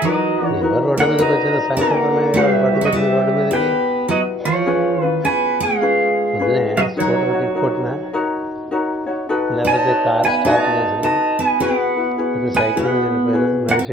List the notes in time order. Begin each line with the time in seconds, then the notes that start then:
0.02 F#3 D#4 F#4 A#4 B4 D#5
0.07 F#4
0.41 D#4 F#4 A#4
0.45 E3 C#5
0.61 D#4 F#4 A#4 B4
0.97 A#3 D#4 F#4 A#4 F#5
1.18 D#4 F#4 A#4 B4
1.23 D#5 A#5
1.77 A#3 D#4 F#4 A#4 B4
1.81 A#4 F#5
2.13 D#4 F#4 A#4
2.34 G3 E4 F#4 G4 B4 F5
2.38 G4
2.54 E5
2.73 E4 F#4 B4
2.81 F#3
2.85 F#4 D#5
2.92 G3 E4 G4 B4 E5
2.97 G4
3.51 B3 E4 G4 B4 G5
4.08 F#3 E4 F#4 G4 B4 D#5
4.45 F3 F4 C#5
4.66 C#4 F4 G#4 B4
4.99 D#3 F4 B4
5.04 C#4 B4
5.24 B3 C#4 F4 G#4 B4 G#5
5.60 G#3 G#4 F5
5.82 C#4 F4 G#4 B4
6.39 C#4 F4 G#4 B4
6.77 F#3 F#4 D#5
6.97 F#3 D#4 F#4 A#4 C#5
7.33 D#4 F#4 C#5
7.55 D#4 F#4 A#4 C#5
8.13 D#4 F#4 A#4 C#5
8.71 D#4 F#4 A#4 C#5
9.06 D#4 F#4 C#5
9.29 D#4 F#4 A4 B4
9.65 D#4 F#4 B4 C#5 A5
9.86 D#4 F#4 A4 B4
10.24 B3 B4 G#5
10.45 D#4 F#4 A4 B4 D#5 G#5
10.58 A5
11.02 D#4 F#4 A4 B4 D#5 A5
11.39 B3 B4 G#5
11.60 B3 E4 F#4 G#4 B4 G5
11.80 F#5
11.97 E4 F#4 B4
12.18 E4 F#4 G#4 B4
12.54 B3 B4 G#5
12.75 B3 E4 F#4 G#4 B4 F#5
13.33 E4 F#4 G#4 B4
13.69 A#3 A#4 F#5
13.79 A#3 E5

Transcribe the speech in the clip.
ఇప్పుడు ఎవరు రోడ్డు మీదకి వచ్చిన సంకల్పమే వాడు పట్టుకొచ్చిన రోడ్డు మీదకి. పొద్దునే స్కూటర్ కిక్ కొట్టినా లేకపోతే కార్ స్టార్ట్ చేసినా లేకపోతే సైకిల్ మీద వెళ్ళిపోయినా నడిచి